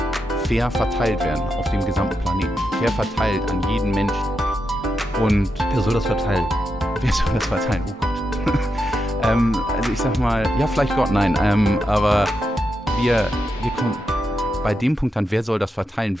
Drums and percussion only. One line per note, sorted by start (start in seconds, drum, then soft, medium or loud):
0.14 clap loud
0.14 shaker medium
0.30 shaker medium
0.45 kick loud
0.45 closed hi-hat medium
0.45 shaker medium
0.60 shaker medium
0.75 kick loud
0.75 shaker medium
0.90 shaker medium
1.06 closed hi-hat medium
1.06 shaker medium
1.21 shaker medium
1.35 shaker medium
1.51 shaker medium
1.66 kick loud
1.66 closed hi-hat medium
1.66 shaker medium
1.81 shaker medium
1.96 kick medium
1.96 shaker medium
2.11 cross-stick loud
2.11 shaker medium
2.26 closed hi-hat medium
2.26 shaker medium
2.42 kick loud
2.42 shaker medium
2.57 snare medium
2.57 shaker medium
2.72 snare medium
2.72 shaker medium
2.87 snare loud
2.87 closed hi-hat medium
2.87 shaker medium
3.02 snare medium
3.02 shaker medium
3.17 kick loud
3.17 shaker medium
3.33 shaker medium
3.48 cross-stick medium
3.48 closed hi-hat medium
3.48 shaker medium
3.63 kick medium
3.63 shaker medium
3.78 shaker medium
3.93 shaker medium
4.08 cross-stick loud
4.08 closed hi-hat medium
4.08 shaker medium
4.23 shaker medium
4.39 kick medium
4.39 shaker medium
4.54 shaker medium
4.69 closed hi-hat medium
4.69 shaker medium
4.84 shaker medium
5.00 clap loud
5.00 shaker medium
5.15 shaker medium
5.30 kick medium
5.30 closed hi-hat medium
5.30 shaker medium
5.45 shaker medium
5.60 kick loud
5.60 shaker medium
5.75 shaker medium
5.90 closed hi-hat medium
5.90 shaker medium
6.05 shaker medium
6.20 shaker medium
6.36 shaker medium
6.51 kick loud
6.51 closed hi-hat medium
6.51 shaker medium
6.66 shaker medium
6.81 kick medium
6.81 shaker medium
6.96 cross-stick loud
6.96 shaker medium
7.11 closed hi-hat medium
7.11 shaker medium
7.26 kick loud
7.26 shaker medium
7.42 cross-stick loud
7.42 clap loud
7.42 shaker medium
7.57 shaker medium
7.72 closed hi-hat medium
7.72 shaker medium
7.87 shaker medium
8.02 kick loud
8.02 shaker medium
8.17 shaker medium
8.32 cross-stick loud
8.32 closed hi-hat medium
8.32 shaker medium
8.48 kick medium
8.48 shaker medium
8.63 shaker medium
8.78 shaker medium
8.93 cross-stick loud
8.93 closed hi-hat medium
8.93 shaker medium
9.08 shaker medium
9.24 kick loud
9.24 shaker medium
9.39 shaker medium
9.54 closed hi-hat medium
9.54 shaker medium
9.69 shaker medium
9.84 clap medium
9.84 shaker medium
9.99 shaker medium
10.15 kick loud
10.15 closed hi-hat medium
10.15 shaker medium
10.30 shaker medium
10.45 kick loud
10.45 shaker medium
10.60 shaker medium
10.75 closed hi-hat medium
10.75 shaker medium
10.90 shaker medium
11.05 shaker medium
11.21 shaker medium
11.36 kick loud
11.36 closed hi-hat medium
11.36 shaker medium
11.51 shaker medium
11.66 kick medium
11.66 shaker medium
11.81 cross-stick loud
11.81 shaker medium
11.96 closed hi-hat medium
11.96 shaker medium
12.11 kick loud
12.11 shaker medium
12.27 cross-stick loud
12.27 clap loud
12.27 shaker medium
12.42 shaker medium
12.57 kick loud
12.57 closed hi-hat medium
12.57 shaker medium
12.72 shaker medium
12.87 kick loud
12.87 shaker medium
13.03 shaker medium
13.17 cross-stick medium
13.17 closed hi-hat medium
13.17 shaker medium
13.33 kick medium
13.33 shaker medium
13.48 shaker medium
13.63 shaker medium
13.78 cross-stick loud
13.78 closed hi-hat medium
13.78 shaker medium
13.93 shaker medium
14.08 kick medium
14.08 shaker medium
14.24 shaker medium
14.38 closed hi-hat medium
14.38 shaker medium
14.54 shaker medium
14.69 shaker medium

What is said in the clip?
fair verteilt werden auf dem gesamten Planeten, fair verteilt an jeden Menschen. Und wer soll das verteilen? Wer soll das verteilen? Oh Gott. ähm, also ich sag mal, ja, vielleicht Gott, nein, ähm, aber wir, wir kommen bei dem Punkt dann, wer soll das verteilen?